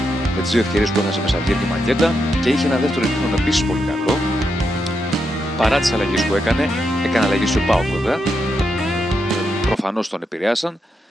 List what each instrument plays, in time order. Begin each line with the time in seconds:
Already playing: picked electric bass C2, distorted electric guitar C3 G3 C4, tonewheel organ G3 C4 D#4, electric slide guitar C4
0.24 picked electric bass F2, tonewheel organ F3 C4 F4, distorted electric guitar F3 C4 F4, kick
0.44 open hi-hat
0.75 picked electric bass G2, tonewheel organ G3 D4 G4, distorted electric guitar G3 D4 G4, kick
0.95 snare, open hi-hat
1.29 picked electric bass A#1, distorted electric guitar A#2 F3 A#3, tonewheel organ C4 D#4 G4, kick
1.47 picked electric bass C2, distorted electric guitar C3 G3 C4, electric slide guitar A#3, kick, open hi-hat
1.98 picked electric bass D#2, distorted electric guitar D#3 A#3 D#4, snare, open hi-hat
2.33 picked electric bass F2, distorted electric guitar F3 C4 F4, tonewheel organ C4 F4 C5, electric slide guitar C4, kick
2.50 open hi-hat
2.55 electric slide guitar C4
2.90 electric slide guitar F4
3.03 picked electric bass C2, distorted electric guitar C3 G3 C4, tonewheel organ D#4 G4, snare, open hi-hat
3.07 electric slide guitar D#4
3.38 picked electric bass F2, distorted electric guitar F3 C4 F4, electric slide guitar D#4, kick
3.55 picked electric bass C2, distorted electric guitar C3 G3, kick, open hi-hat
4.08 picked electric bass C2, distorted electric guitar C3 G3 C4, snare, open hi-hat
4.41 picked electric bass F2, distorted electric guitar F3 C4 F4, kick
4.59 picked electric bass F2, distorted electric guitar F3 C4 F4, tonewheel organ C4 F4 C5, kick, open hi-hat
5.10 picked electric bass D#2, distorted electric guitar D#3 A#3 D#4, tonewheel organ A#3 D#4 A#4, snare, open hi-hat
5.62 picked electric bass C2, distorted electric guitar C3 G3 C4, tonewheel organ D#4 G4, electric slide guitar F4, kick, open hi-hat
5.67 tonewheel organ C4
6.16 picked electric bass D#2, distorted electric guitar D#3 A#3 D#4, electric slide guitar D#4, snare, open hi-hat
6.49 picked electric bass F2, distorted electric guitar F3 C4 F4, tonewheel organ F3 C4 F4, electric slide guitar C4, kick
6.69 electric slide guitar C4, open hi-hat
7.14 snare
7.21 picked electric bass C2, distorted electric guitar C3 G3 C4, tonewheel organ G3 C4 D#4, electric slide guitar C4, snare, open hi-hat
7.54 picked electric bass F2, distorted electric guitar F3 C4 F4, electric slide guitar D#4, kick
7.73 picked electric bass C2, distorted electric guitar C3 G3, electric slide guitar G4, kick, open hi-hat
8.25 picked electric bass C2, distorted electric guitar C3 G3 C4, snare, open hi-hat
8.58 picked electric bass F2, distorted electric guitar F3 C4 F4, tonewheel organ F3 C4 F4, electric slide guitar F4, kick
8.78 electric slide guitar F4, open hi-hat
9.10 picked electric bass G2, tonewheel organ G3 D4 G4, distorted electric guitar G3 D4 G4, kick
9.30 snare, open hi-hat
9.61 picked electric bass A#1, distorted electric guitar A#2 F3 A#3, tonewheel organ G3 C4 D#4, kick
9.66 electric slide guitar G4